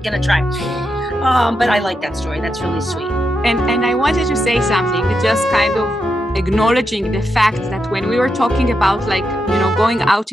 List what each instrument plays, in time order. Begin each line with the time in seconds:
0.10 upright bass C2, nylon-string guitar F#3 B3 D4 F#4
0.37 trumpet F#4
0.59 upright bass C#2, nylon-string guitar C#3 F3 B3 C#4 G#4, trumpet F4
0.86 trumpet G#4
1.10 upright bass F2, nylon-string guitar F3 B3 C#4 G#4, trumpet G#4
1.31 trumpet F#4
1.36 nylon-string guitar F3 B3 C#4 G#4, trumpet F4
1.59 nylon-string guitar F#2 C#3 E3 A3 C#4 F#4, upright bass F#2, trumpet F#4
1.85 trumpet E4
1.93 trumpet D4
2.01 trumpet E4
2.10 upright bass C#2, nylon-string guitar E3 A3 C#4 F#4
2.36 nylon-string guitar E3 A3 C#4 F#4, trumpet A4
2.60 nylon-string guitar F#2 C#3 F#3 A3 C#4 F#4, upright bass F#2
2.86 trumpet F#4
2.93 trumpet E4
3.00 trumpet F#4
3.09 upright bass C#2, nylon-string guitar F#3 A3 C#4 F#4
3.36 trumpet G#4
3.56 upright bass D2, nylon-string guitar D3 F#3 A3 D4 F#4, trumpet F#4
4.00 trumpet G#4
4.05 upright bass C#2, nylon-string guitar F#3 A3 D4 F#4, trumpet F#4
4.30 nylon-string guitar F#3 A3 D4 F#4
4.54 upright bass B1, nylon-string guitar B2 F#3 A3 D4 F#4, trumpet G#4
4.78 trumpet F#4
5.00 upright bass F#2, nylon-string guitar F#3 A3 D4, trumpet B4
5.04 nylon-string guitar F#4
5.24 nylon-string guitar F#3, trumpet C#5
5.29 nylon-string guitar A3 D4 F#4
5.51 upright bass C#2, nylon-string guitar C#3 G#3 C#4 F4 G#4
5.75 trumpet G#4
6.01 upright bass F2, nylon-string guitar G#3 C#4 F4 G#4, trumpet F4
6.29 upright bass C#2
6.52 upright bass D2, nylon-string guitar D3 E3 A3 E4 A4
7.02 upright bass A1, nylon-string guitar E3 A3 E4 A4
7.51 upright bass B1, nylon-string guitar B2 F#3 B3 D4 F#4
7.77 trumpet E4
8.01 upright bass F#2, nylon-string guitar F#3 B3 D4 F#4, trumpet F#4
8.26 nylon-string guitar F#3 B3 D4 F#4, trumpet F4
8.49 upright bass C#2, nylon-string guitar C#3 F3 B3 C#4 G#4
8.98 upright bass G#1, nylon-string guitar F3 B3 C#4 G#4, trumpet G#4
9.06 trumpet A4
9.14 trumpet G#4
9.24 nylon-string guitar F3 B3 C#4 G#4
9.47 nylon-string guitar F#2 C#3 E3 A3 C#4 F#4, upright bass F#2, trumpet A4
9.76 trumpet B4
9.97 upright bass C#2, nylon-string guitar E3 A3 C#4 F#4, trumpet A4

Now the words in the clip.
gonna try. Um but i like that story. That's really sweet. And and i wanted to say something just kind of acknowledging the fact that when we were talking about like you know going out